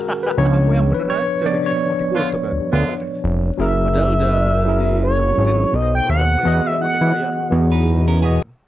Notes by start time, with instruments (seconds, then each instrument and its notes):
Already playing: tine electric piano F#4 G#4 A#4
0.23 tine electric piano B4
0.37 analog synth bass C#2, tine electric piano F3 B3 D4 C#5
0.94 tine electric piano B4
1.10 tine electric piano C#5
1.45 tine electric piano F3 B3 D4 D5
1.66 tine electric piano C#5
2.15 horn section D3 B3 F4
2.52 analog synth bass D2
2.71 analog synth bass D2, horn section D3 B3 F4
3.24 analog synth bass F1
3.57 analog synth bass F#1, tine electric piano F#3 C#4 E4 G#4, analog synth lead E5
3.62 tine electric piano A#4
4.65 tine electric piano F#3 C#4 E4 G#4
4.69 tine electric piano A#4
5.03 analog synth lead C#5
5.36 analog synth bass G#1, tine electric piano F#3 C#4 E4 G#4
5.41 tine electric piano C#5
5.71 analog synth bass B1, tine electric piano B2 B3 D#4 A4, analog synth lead D#5
5.76 tine electric piano B4
5.82 tine electric piano C5
5.95 analog synth lead G5
6.09 analog synth bass D#2, analog synth lead F#5
6.43 analog synth bass E2, tine electric piano E3 B3 F#4 G#4
6.47 tine electric piano D#5
6.66 analog synth lead E5
6.81 analog synth bass E3, analog synth lead F#5
7.01 analog synth bass E3
7.50 analog synth bass E2, tine electric piano E3 B3 F#4 G#4
7.54 tine electric piano F#5
7.72 clean electric guitar D#4 B4
8.08 clean electric guitar C#4 A#4
8.21 tine electric piano B2 E3 F#4 G#4, clean electric guitar B3 G#4
8.26 tine electric piano D#5